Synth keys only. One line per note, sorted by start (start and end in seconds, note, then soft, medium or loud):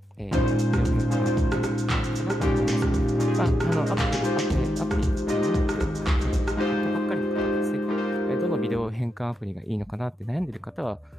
0.31 0.96 A#2 loud
0.31 0.96 G#3 loud
0.31 0.96 C#4 medium
0.31 0.97 D#4 loud
0.31 0.97 F4 loud
0.31 0.97 C5 loud
1.10 1.22 A#2 medium
1.10 1.22 G#3 medium
1.10 1.22 C#4 medium
1.10 1.23 D#4 medium
1.10 1.23 F4 medium
1.10 1.23 C5 medium
1.24 2.08 A#2 medium
1.24 2.08 G#3 medium
1.24 2.08 C#4 medium
1.24 2.09 D#4 medium
1.24 2.09 F4 medium
1.24 2.09 C5 medium
2.40 3.04 A#2 loud
2.40 3.05 G#3 loud
2.40 3.05 C#4 loud
2.40 3.05 D#4 loud
2.40 3.06 F4 loud
2.40 3.06 G4 loud
3.18 3.62 A#2 medium
3.18 3.62 G#3 medium
3.18 3.62 C#4 medium
3.18 3.63 D#4 medium
3.18 3.63 F4 medium
3.18 3.28 G4 medium
3.28 3.67 G#4 loud
3.72 3.86 A#4 medium
3.72 3.86 C#5 medium
3.86 3.98 C5 medium
3.86 3.97 D#5 medium
3.98 4.12 C#5 medium
3.98 4.12 F5 medium
4.12 4.38 F5 medium
4.12 4.37 G#5 medium
4.23 5.07 G#3 medium
4.23 5.08 D#4 medium
4.23 5.08 F4 medium
4.23 5.09 G4 medium
4.23 5.09 C5 loud
5.27 5.39 G#3 medium
5.27 5.40 D#4 medium
5.27 5.40 F4 medium
5.27 5.40 G4 medium
5.27 5.41 D#5 loud
5.41 6.25 G#3 medium
5.41 6.25 D#4 medium
5.41 6.26 F4 medium
5.41 6.26 G4 medium
5.41 6.27 D#5 medium
6.57 7.22 G#3 loud
6.57 7.22 D#4 loud
6.57 7.23 F4 loud
6.57 7.23 G4 loud
6.57 7.23 C5 loud
7.35 7.79 G#3 medium
7.35 7.80 D#4 medium
7.35 7.80 F4 medium
7.35 7.80 G4 medium
7.35 7.81 C5 loud
7.88 8.53 G#3 medium
7.88 8.53 D#4 medium
7.88 8.53 F4 medium
7.88 8.54 G4 medium
7.88 7.97 A#4 medium
7.98 8.57 C5 loud